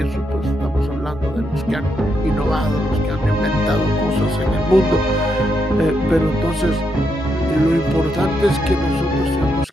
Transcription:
Already playing: sub bass C#2, analog synth pad G#3 C#4 G#4 E5
0.13 double bass section C#2, analog synth bass C#2, cello section C#3, viola section G#3 G#4, synth arpeggio sound C#4, violin section G#4 C#5
0.29 analog synth bass C#2, cello section C#3, viola section G#3 G#4, synth arpeggio sound C#4, violin section E4 G#4
0.44 double bass section C#2, analog synth bass C#2, synth arpeggio sound C#3, cello section C#3, viola section G#3 G#4, violin section C#5 E5, taiko
0.59 analog synth bass C#2, cello section C#3, viola section G#3 G#4, synth arpeggio sound C#4, violin section G#4 C#5
0.74 double bass section C#2, analog synth bass C#2, synth arpeggio sound C#3, cello section C#3, viola section G#3 G#4, french horn section G#3 E4, violin section C#5 E5, taiko
0.90 cello section C#3, analog synth bass C#3, viola section G#3 G#4, synth arpeggio sound G#3, violin section G#4 C#5
1.07 analog synth bass C#2
1.21 analog synth bass C#2, synth arpeggio sound C#3, cello section C#3, viola section G#3 G#4, violin section C#5 E5, taiko
1.37 analog synth bass C#3, violin section A#3 A#4, taiko high
1.52 cello section C#3, analog synth bass C#3, synth arpeggio sound G#3, viola section G#3 G#4, violin section E4 G#4, taiko mid
1.67 double bass section C#2, analog synth bass C#2, synth arpeggio sound C#3, cello section C#3, viola section G#3 G#4, violin section C#5 E5, taiko high
1.83 cello section C#3, analog synth bass C#3, viola section G#3 G#4, synth arpeggio sound G#3, violin section G#4 C#5, taiko low
1.98 double bass section G#1, sub bass G#1, cello section G#2, analog synth bass G#2, analog synth pad G#3 C4 G#4 C5, synth arpeggio sound G#3, french horn section G#3 C4, violin section C4 C5, taiko, impact
2.15 analog synth bass G#2, synth arpeggio sound G#4
2.30 double bass section G#1, cello section G#2, analog synth bass G#2, synth arpeggio sound G#4
2.45 analog synth bass G#2, synth arpeggio sound G#3, taiko
2.61 double bass section G#1, cello section G#2, analog synth bass G#2, synth arpeggio sound C4
2.77 analog synth bass G#2, synth arpeggio sound G#4
2.91 double bass section G#1, cello section G#2, analog synth bass G#2, synth arpeggio sound G#3, taiko
3.09 analog synth bass G#2
3.22 double bass section G#1, cello section G#2, analog synth bass G#2, synth arpeggio sound G#3, violin section D#4 D#5, viola section C5, taiko
3.39 analog synth bass G#3, synth arpeggio sound D#4
3.54 double bass section G#1, cello section G#2, analog synth bass G#2, taiko mid
3.69 analog synth bass G#2, synth arpeggio sound G#3, taiko
3.85 double bass section G#1, cello section G#2, analog synth bass G#2, synth arpeggio sound C4, viola section G#4
4.01 analog synth bass G#3, synth arpeggio sound D#4
4.15 double bass section G#1, cello section G#2, analog synth bass G#2, synth arpeggio sound G#3, violin section E4 E5, viola section F#4
4.32 analog synth bass G#2, synth arpeggio sound G#4
4.46 double bass section G#1, cello section G#2, analog synth bass G#2, synth arpeggio sound G#3, violin section D#4 D#5, viola section G#4, taiko
4.62 analog synth bass G#2, synth arpeggio sound G#4
4.78 double bass section G#1, analog synth bass G#2, cello section G#2, synth arpeggio sound G#4, viola section C5
4.93 analog synth bass G#2, synth arpeggio sound G#3, taiko
5.08 double bass section G#1, analog synth bass G#2, cello section G#2, synth arpeggio sound C4
5.24 analog synth bass G#2, synth arpeggio sound G#4
5.39 double bass section G#1, cello section G#2, analog synth bass G#2, synth arpeggio sound G#3, taiko
5.55 analog synth bass G#2
5.70 double bass section G#1, cello section G#2, analog synth bass G#2, synth arpeggio sound G#3, violin section C4 C5, viola section G#4, taiko
5.86 analog synth bass G#3, synth arpeggio sound D#4
6.01 double bass section G#1, analog synth bass G#2, cello section G#2, viola section D#4, taiko mid
6.17 analog synth bass G#2, synth arpeggio sound G#3, taiko
6.32 double bass section G#1, analog synth bass G#2, cello section G#2, synth arpeggio sound C4, violin section D#4 D#5
6.48 analog synth bass G#3, synth arpeggio sound D#4
6.64 double bass section G#1, cello section G#2, analog synth bass G#2, synth arpeggio sound G#3
6.79 analog synth bass G#2, synth arpeggio sound G#4
6.94 sub bass C#2, analog synth bass C#2, double bass section C#2, cello section C#3, synth arpeggio sound C#3, french horn section E3 C#4, analog synth pad E3 C#4 C#5, violin section E4 E5, viola section E4, taiko
7.10 analog synth bass C#2, synth arpeggio sound C#4
7.25 double bass section C#2, analog synth bass C#2, cello section C#3, synth arpeggio sound C#4, viola section F#4
7.41 analog synth bass C#2, synth arpeggio sound C#3, taiko
7.56 double bass section C#2, analog synth bass C#2, cello section C#3, synth arpeggio sound E3, viola section G#4
7.72 analog synth bass C#2, synth arpeggio sound C#4
7.87 double bass section C#2, analog synth bass C#2, cello section C#3, synth arpeggio sound C#3, taiko
8.03 analog synth bass C#2
8.18 analog synth bass C#2, double bass section C#2, synth arpeggio sound C#3, cello section C#3, viola section E4, violin section G#4 G#5, taiko
8.34 analog synth bass C#3, synth arpeggio sound G#3
8.49 analog synth bass C#2, double bass section C#2, cello section C#3, viola section D#4, taiko mid
8.64 analog synth bass C#2, synth arpeggio sound C#3, taiko
8.80 double bass section C#2, analog synth bass C#2, cello section C#3, synth arpeggio sound E3, viola section C#4
8.95 analog synth bass C#3, synth arpeggio sound G#3
9.11 double bass section C#2, analog synth bass C#2, cello section C#3, synth arpeggio sound C#3, viola section F#4, violin section A4 A5
9.26 analog synth bass C#2, synth arpeggio sound C#4
9.42 double bass section C#2, analog synth bass C#2, cello section C#3, synth arpeggio sound C#3, viola section E4, violin section G#4 G#5, taiko
9.57 analog synth bass C#2, synth arpeggio sound C#4

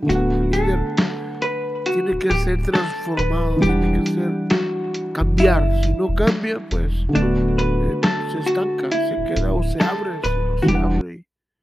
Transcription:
0.02 felt piano D3
0.07 sub bass D1, felt piano A3, hollow-body jazz guitar F#4, closed hi-hat
0.11 felt piano B3
0.15 felt piano F#5
0.53 hollow-body jazz guitar A4, closed hi-hat
0.97 snare, closed hi-hat
1.42 hollow-body jazz guitar B4, closed hi-hat
1.86 hollow-body jazz guitar F#4, closed hi-hat
2.11 sub bass D1
2.30 sub bass D1, hollow-body jazz guitar G4, closed hi-hat
2.74 hollow-body jazz guitar A4, snare, closed hi-hat
3.17 sub bass D1, hollow-body jazz guitar B4, closed hi-hat
3.56 felt piano E3
3.60 sub bass E1, felt piano G3, hollow-body jazz guitar G4, closed hi-hat
3.65 felt piano D4
3.69 felt piano F#5
4.06 closed hi-hat
4.50 hollow-body jazz guitar F#4, snare, closed hi-hat
4.94 closed hi-hat
5.20 sub bass F#1
5.38 hollow-body jazz guitar E4, closed hi-hat
5.83 closed hi-hat
6.08 sub bass E1
6.27 snare, closed hi-hat
6.71 sub bass E1, closed hi-hat
7.09 felt piano D3
7.13 sub bass D1, felt piano A3, hollow-body jazz guitar D4, closed hi-hat
7.17 felt piano B3
7.22 felt piano F#4
7.58 hollow-body jazz guitar B4, closed hi-hat
8.03 hollow-body jazz guitar A4, snare, closed hi-hat
8.46 hollow-body jazz guitar F#4, closed hi-hat
8.91 hollow-body jazz guitar E4, closed hi-hat
9.17 sub bass D1
9.36 sub bass D1, closed hi-hat
9.80 hollow-body jazz guitar A4, snare, closed hi-hat
10.24 sub bass D1, hollow-body jazz guitar B4, closed hi-hat
10.62 felt piano E3 G3, hollow-body jazz guitar F#4
10.68 sub bass E1, felt piano D4, hollow-body jazz guitar G4, closed hi-hat
10.75 felt piano F#5

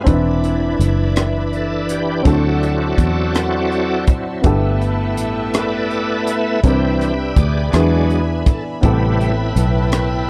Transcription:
Already playing: string section B5
0.04 fingered electric bass E1, upright piano E3 C4 D4 D#4, tonewheel organ B4, string section D5 E5, kick, closed hi-hat
0.08 tonewheel organ E3 D4, upright piano B4
0.14 upright piano E4
0.44 closed hi-hat
0.79 fingered electric bass F#1, closed hi-hat
1.16 cross-stick, closed hi-hat
1.53 tonewheel organ A4, closed hi-hat
1.89 tonewheel organ G4, closed hi-hat
2.23 fingered electric bass D2, upright piano D3 C4 D4 E4, tonewheel organ F#3 C4, string section F#5 A5, kick, closed hi-hat
2.27 tonewheel organ E4 F#4 A4 D5, upright piano A4
2.32 upright piano F#4
2.63 closed hi-hat
2.98 fingered electric bass E2, kick, closed hi-hat
3.35 cross-stick, closed hi-hat
3.72 closed hi-hat
4.07 tonewheel organ F#3 C4 E4, kick, closed hi-hat
4.42 fingered electric bass G1, upright piano G2 B3 E4 G4, tonewheel organ A3, string section E5 G5 B5, kick, closed hi-hat
4.46 tonewheel organ B3 E4, upright piano A4
4.82 closed hi-hat
5.17 fingered electric bass A1, closed hi-hat
5.54 tonewheel organ A4 B4, cross-stick, closed hi-hat
5.58 tonewheel organ D5
5.91 closed hi-hat
6.27 tonewheel organ E5, closed hi-hat
6.63 fingered electric bass C2, upright piano C3 C4 D4 E4 A#4, tonewheel organ E3, string section D5 G5, kick, closed hi-hat
6.67 tonewheel organ C4 D4 G4 B4 E5
6.72 upright piano B4
7.01 cross-stick, closed hi-hat
7.36 fingered electric bass D2, tonewheel organ G#4 B4 D5, kick, closed hi-hat
7.72 fingered electric bass E2, upright piano E3 B3 D4 E4 G#4, tonewheel organ F#3 G#3 D4, string section E5 G#5, cross-stick, closed hi-hat
8.10 closed hi-hat
8.46 tonewheel organ A4, kick, closed hi-hat
8.81 fingered electric bass A1, upright piano A2 B3 C4 G4, tonewheel organ C3 G3 A3 E4 B4, string section B4 G5 A5, kick, closed hi-hat
8.86 upright piano A4
9.21 closed hi-hat
9.56 fingered electric bass B1, closed hi-hat
9.92 cross-stick, closed hi-hat

